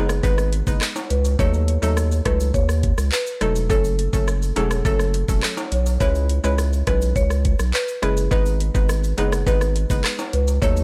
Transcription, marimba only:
Already playing: G#4
0.24 B4
1.10 B4
1.39 C#5
1.82 C#5
2.26 B4
2.54 C#5
3.12 B4
3.41 A4
3.70 A4
4.13 A4
4.56 G#4
4.85 A4
5.72 C#5
6.00 C#5
6.44 C#5
6.87 B4
7.16 C#5
7.74 B4
8.03 G#4
8.31 B4
8.75 B4
9.18 G#4
9.47 B4
10.33 B4
10.62 C#5

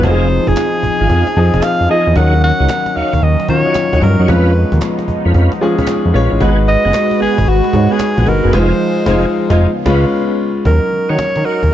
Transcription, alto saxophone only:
0.04 C5
0.48 G#4
1.64 F5
1.91 D#5
2.17 F#5
2.44 F#5
2.97 F5
3.23 D#5
3.50 C#5
4.03 A#4
4.30 B4
6.68 D#5
7.22 G#4
7.48 F#4
7.93 G#4
8.28 A#4
8.55 C5
10.66 A#4
11.10 C#5
11.45 A#4

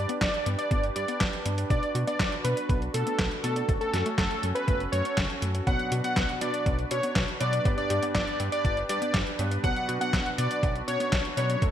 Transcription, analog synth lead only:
Already playing: D5
0.21 D5
0.58 D5
0.96 D5
1.70 D5
2.07 D5
2.44 B4
2.94 A4
3.43 A4
3.81 A4
4.18 A4
4.55 B4
4.92 C#5
5.67 F#5
6.04 F#5
6.41 D5
6.91 C#5
7.41 D5
7.78 D5
8.15 D5
8.52 D5
8.89 D5
9.64 F#5
10.01 F#5
10.38 D5
10.88 C#5
11.37 C#5

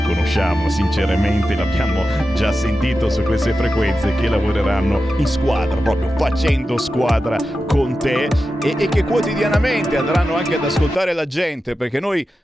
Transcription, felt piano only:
Already playing: D4 E4 F4 A4
0.05 F4
0.21 A4
0.36 D4
0.51 E4
0.66 F4
0.81 A4
0.97 D4
1.12 E4
1.27 F4
1.43 A4
1.58 C4
1.73 E4
1.89 A4
2.04 C5
2.20 C4
2.35 E4
2.50 A4
2.65 C5
2.81 C4
2.96 E4
3.10 A4
3.26 C5
3.41 C4
3.57 E4
3.73 A4
3.88 C5
4.03 C4
4.18 E4
4.33 A4
4.49 C5
4.64 C4
4.80 E4
4.95 A4
5.10 C5
5.25 C4
5.41 E4
5.56 A4
5.72 C4
5.87 A4
6.02 E5
6.17 C4
6.33 C4
6.48 D4
6.64 E4
6.78 F4
6.94 A4
7.08 D4
7.24 E4
7.40 F4
7.55 A4
7.70 D4
7.85 E4
8.01 F4
8.17 A4
8.32 D4
8.48 E4
8.63 F4
8.78 A4
8.93 D4
9.08 E4
9.23 F4
9.39 A4
9.55 D4
9.70 E4
9.85 F4
10.01 A4
10.16 D4
10.31 E4
10.46 F4
10.62 A4
10.77 D4

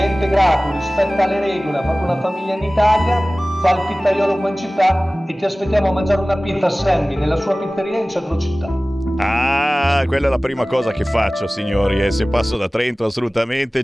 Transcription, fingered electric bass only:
Already playing: C2
1.84 D2
2.08 C3
2.61 D2
2.99 E2
4.90 E2
5.14 E3
5.66 D2
6.03 E1
6.79 A1
7.17 B1
8.31 D#2
8.69 C2
9.07 D2
9.83 E2
10.21 C2
10.97 D2
11.73 B1
12.10 C2

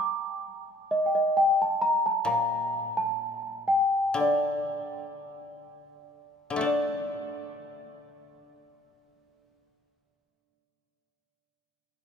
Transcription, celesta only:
0.00 D6
0.91 D#5
1.06 G5
1.15 D#5
1.37 G5
1.62 A5
1.82 A#5
2.06 A5
2.27 A#5
2.97 A5
3.68 G5
4.21 D5
6.66 D5

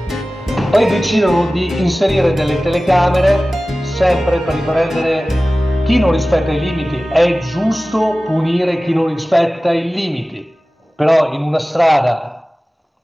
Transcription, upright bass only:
0.07 G#1
0.46 G1
1.27 D2
2.08 F1
2.88 C2
3.68 C#2
4.48 G#1
5.28 C2

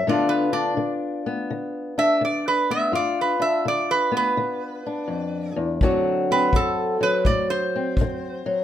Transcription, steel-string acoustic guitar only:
0.07 G2 D3 B3 D4 F4
0.53 D4
0.77 D3
1.26 B3
1.50 D3
1.98 D4
2.21 D3
2.70 B3
2.92 G2 F4
3.40 D4
3.65 D3
4.12 B3
4.37 D3
4.86 D4
5.08 F2
5.56 E2
5.82 D2 D3 F#3 C4 F#4
6.31 C4
6.54 D3
7.01 F#3
7.27 A2
7.76 C4
8.01 D3
8.46 F#3

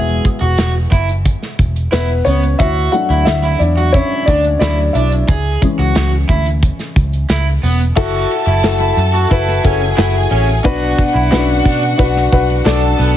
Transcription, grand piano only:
Already playing: G#3 B3 E4 F#4 G#4 E5 F#5 G#5
1.92 B3 B4
2.25 C#4 C#5
2.59 E4 E5
2.92 F#3 A3 D4 F#4 F#5
3.25 E4 E5
3.59 D4 D5
3.92 C#4 C#5
4.26 D4 D5
4.59 F#3 A3 D4 D5
4.93 E4 E5
5.61 E3 G#3 C#4
7.96 E4 F#4 A4
8.64 E4 F#4 A4
9.31 E4 F#4 B4
9.64 E4 F#4 A4
9.97 E4 F#4 A4
10.64 B2 D4 F#4 B4
11.31 C#4 F#4 B4
11.38 D4
11.98 D4 F#4 B4
12.32 D4 F#4 B4
12.65 D4 F#4 A4

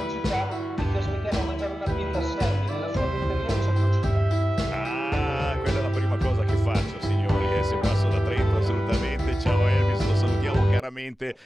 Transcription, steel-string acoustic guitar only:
Already playing: E4
0.00 E3 G3 B3
0.24 G2 D3 E3 G3 B3 E4
0.78 G2 D3 E3 G3 B3 E4
1.04 E3 G3 B3 E4
1.33 G2 D3 E3 G3 B3 E4
1.59 E3 G3 B3 E4
1.86 E3 G3 B3 E4
2.14 E3 G3 B3 E4
2.40 G2 D3 E3 G3 B3 E4
2.95 C3 E3 G3 E4 G4
3.22 G3 E4 G4
3.49 C3 E3 G3 E4 G4
3.76 G3 E4 G4
4.03 E3 G3 E4 G4
4.31 G3 E4 G4
4.58 C3 E3 G3 E4 G4
5.12 C3 E3 G3 E4 G4
5.39 G3 E4 G4
5.66 C3 E3 G3 E4 G4
5.93 G3 E4 G4
6.19 E3 G3 E4 G4
6.48 G3 E4 G4
6.75 C3 E3 G3 E4 G4
7.02 G2 D3 E3 G3 B3 G4
7.29 G2 D3 E3 G3 B3 G4
7.84 G3 B3 G4
8.38 G2 D3 E3 G3 B3 G4
8.64 E3 G3 B3 G4
9.19 E3 G3 B3 G4
9.46 G2 D3 E3 G3 B3 G4
10.01 E3 G3 B3 G4
10.55 G2 D3 E3 G3 B3 G4

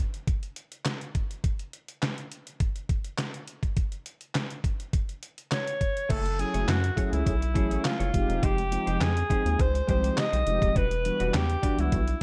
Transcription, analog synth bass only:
6.10 F#1
6.54 F#1
6.68 F#2
7.13 C#2
7.26 B1
7.55 A1
8.00 F#1
8.14 F1
8.29 E1
8.43 F1
8.87 F1
9.01 F2
9.46 D#2
9.59 C#2
9.88 C2
10.33 B1
10.47 F1
10.62 D#1
10.76 E1
11.20 E1
11.34 E2
11.79 C#2
11.92 B1

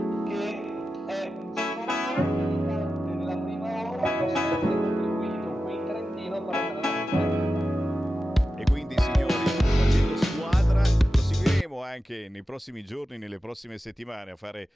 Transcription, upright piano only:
Already playing: F#3 A3 C#4 E4 G#4
2.17 F#2 E3 B3 C#4 D#4
2.22 G#4
4.03 F#4 D#5
4.20 E4 C#5
4.52 D#4 B4
4.62 F#3 A3 C#4 E4
4.67 G#4
7.12 F#2 E3 B3 C#4 D#4
7.17 G#4
8.97 F#4 D#5
9.14 E4 C#5
9.46 D#4 B4
9.58 F#3 A3 C#4 E4
9.63 G#4
11.46 C#4 A4

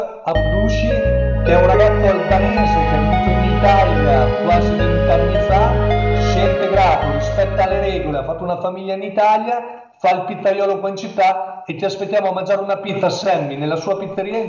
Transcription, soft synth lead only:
0.35 D#5
0.91 C#5
1.46 B4
1.74 G#4
2.57 G#5
3.13 F#5
3.68 D#5
3.96 B4
4.79 C#5
5.35 D#5
5.90 F5
6.46 C#5
7.02 D#5
7.57 C#5
8.13 B4

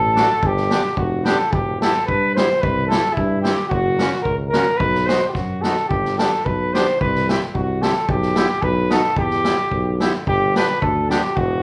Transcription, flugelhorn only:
Already playing: A4
0.46 G4
0.98 F#4
1.26 A4
1.52 G4
1.81 A4
2.06 B4
2.35 C5
2.61 B4
2.87 A4
3.13 E4
3.42 G4
3.68 F#4
4.22 A#4
4.50 A#4
4.77 B4
5.06 C5
5.28 F#4 G4
5.62 A4
5.88 G4
6.18 A4
6.45 B4
6.73 C5
7.01 B4
7.54 F#4
7.82 A4
8.09 G4
8.63 B4
8.92 A4
9.18 G4
10.28 G4
10.57 B4
10.82 A4
11.10 G4
11.36 F#4

